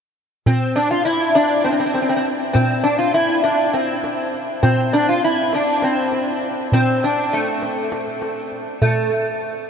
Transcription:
0.46 0.77 C4 medium
0.46 darbuka dum medium
0.76 0.90 D4 medium
0.91 1.05 F4 medium
1.05 1.35 E4 medium
1.35 1.66 D4 medium
1.35 darbuka tek medium
1.64 1.71 C4 medium
1.64 darbuka tek medium
1.72 1.78 C4 medium
1.80 1.84 C4 medium
1.80 darbuka ka soft
1.86 1.93 C4 medium
1.94 2.01 C4 medium
1.94 darbuka tek medium
2.02 2.08 C4 medium
2.09 2.15 C4 medium
2.16 2.24 C4 medium
2.25 darbuka ka soft
2.53 2.85 C4 medium
2.53 darbuka dum medium
2.84 2.98 D4 medium
2.98 3.14 F4 medium
3.14 3.43 E4 medium
3.43 3.74 D4 medium
3.43 darbuka tek medium
3.73 4.36 C4 medium
3.73 darbuka tek medium
3.89 darbuka ka soft
4.04 darbuka tek medium
4.34 darbuka ka soft
4.63 4.94 C4 medium
4.63 darbuka dum medium
4.93 5.08 D4 medium
5.09 5.24 F4 medium
5.24 5.54 E4 medium
5.53 5.84 D4 medium
5.53 darbuka tek medium
5.82 6.46 C4 medium
5.82 darbuka tek medium
5.97 darbuka ka soft
6.12 darbuka tek medium
6.42 darbuka ka soft
6.72 7.03 C4 medium
6.72 darbuka dum medium
7.04 7.34 D4 medium
7.33 8.48 A3 medium
7.62 darbuka tek medium
7.92 darbuka tek medium
8.07 darbuka ka soft
8.22 darbuka tek medium
8.52 darbuka ka soft
8.82 9.09 A3 medium
8.82 darbuka dum medium

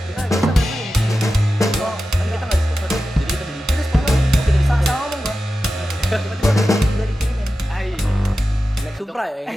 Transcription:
0.00 0.16 F2 medium
0.17 0.55 F#2 medium
0.17 hi-hat pedal medium
0.31 snare medium
0.43 mid tom medium
0.56 0.94 A#2 medium
0.56 kick medium
0.56 crash medium
0.95 1.33 A2 medium
0.95 hi-hat pedal medium
0.95 ride medium
1.09 snare soft
1.21 snare soft
1.21 ride soft
1.34 1.72 G#2 medium
1.34 ride medium
1.60 snare medium
1.74 2.12 F#2 medium
1.74 hi-hat pedal medium
1.74 ride medium
1.99 ride soft
2.12 2.51 F2 medium
2.12 ride medium
2.51 2.90 D#2 medium
2.51 hi-hat pedal medium
2.51 ride medium
2.76 ride soft
2.90 3.29 A#1 medium
2.90 snare soft
2.90 ride medium
3.16 kick medium
3.29 3.68 D2 medium
3.29 hi-hat pedal medium
3.29 ride medium
3.68 4.07 D#2 medium
3.68 ride medium
3.95 kick medium
4.07 4.46 C2 medium
4.07 snare soft
4.07 hi-hat pedal medium
4.07 ride medium
4.33 kick medium
4.33 ride medium
4.46 4.85 C#2 medium
4.86 5.24 D#2 medium
4.86 hi-hat pedal medium
4.86 ride medium
5.12 ride soft
5.25 5.63 G#2 medium
5.25 ride medium
5.64 6.02 F2 medium
5.64 hi-hat pedal medium
5.64 ride medium
5.90 ride soft
6.02 6.41 F#2 medium
6.02 ride medium
6.43 6.81 G#2 medium
6.43 snare soft
6.43 hi-hat pedal medium
6.56 snare medium
6.69 snare medium
6.82 7.20 G#1 medium
6.82 kick medium
6.82 ride medium
7.20 7.59 A#1 medium
7.20 hi-hat pedal medium
7.20 ride medium
7.46 ride soft
7.59 7.98 G#1 medium
7.59 ride soft
7.98 8.37 G1 medium
7.98 hi-hat pedal medium
7.98 ride medium
8.25 ride soft
8.38 8.76 G#1 medium
8.38 ride medium
8.77 8.98 A1 medium
8.77 hi-hat pedal soft
8.77 ride medium

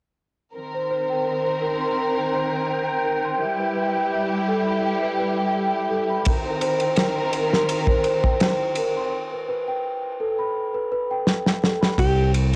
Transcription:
0.55 3.38 D#3 medium
0.55 3.38 C4 medium
0.55 3.38 A#4 medium
0.55 9.12 G5 medium
0.75 0.84 C5 medium
0.91 1.09 C5 medium
1.10 1.60 G5 medium
1.62 1.80 A#4 medium
1.81 2.15 C6 medium
2.17 2.26 C5 medium
2.33 2.51 C5 medium
2.52 3.03 G5 medium
3.05 3.23 A#4 medium
3.25 3.41 C6 medium
3.38 6.22 G3 medium
3.38 6.22 E4 medium
3.38 6.22 G4 medium
3.60 3.69 B4 medium
3.76 3.94 B4 medium
3.95 4.46 G5 medium
4.48 4.66 A4 medium
4.66 5.00 B5 medium
5.03 5.12 B4 medium
5.19 5.37 B4 medium
5.38 5.89 G5 medium
5.90 6.08 A4 medium
6.10 6.27 B5 medium
6.25 9.09 D#3 medium
6.25 9.09 C4 medium
6.25 9.09 A#4 medium
6.25 kick loud
6.25 ride medium
6.46 6.55 C5 medium
6.61 6.80 C5 medium
6.61 ride medium
6.80 7.32 G5 medium
6.80 ride soft
6.96 snare medium
6.96 ride medium
7.33 7.51 A#4 medium
7.33 ride medium
7.53 7.86 C6 medium
7.53 snare soft
7.69 ride medium
7.87 7.98 C5 medium
7.87 kick medium
8.04 8.23 C5 medium
8.04 ride medium
8.24 8.75 G5 medium
8.24 kick medium
8.40 snare loud
8.40 ride medium
8.75 8.95 A#4 medium
8.75 ride medium
8.97 9.13 C6 medium
9.32 9.41 B4 medium
9.48 9.66 B4 medium
9.68 10.18 G5 medium
10.20 10.38 A4 medium
10.39 10.72 B5 medium
10.74 10.84 B4 medium
10.92 11.09 B4 loud
11.11 11.61 G5 medium
11.27 snare medium
11.46 snare medium
11.63 11.80 A4 medium
11.63 snare medium
11.81 11.98 B5 medium
11.81 snare medium
11.98 12.55 C2 medium
11.98 12.31 G4 medium
11.98 kick medium
11.98 ride medium
12.34 ride medium

